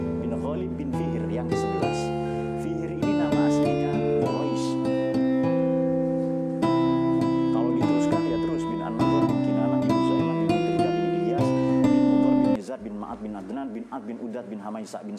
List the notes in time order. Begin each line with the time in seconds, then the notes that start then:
Already playing: E2 G3 A3
0.93 E3
1.52 G4
1.82 D2 F4
3.02 D4
3.32 D3 D4
3.65 F4
3.93 A3
4.22 C3
4.26 E4
4.85 C4
5.14 C4
5.43 E3
6.62 C3 E4
7.21 E4
7.81 E3 D4
8.12 E4
8.99 C3 E4
9.22 E4
9.29 D4
9.82 D4
9.89 E4
10.19 E3
10.49 F4
10.79 F4
11.38 C3 E4
11.68 C4
11.84 D4
12.44 C4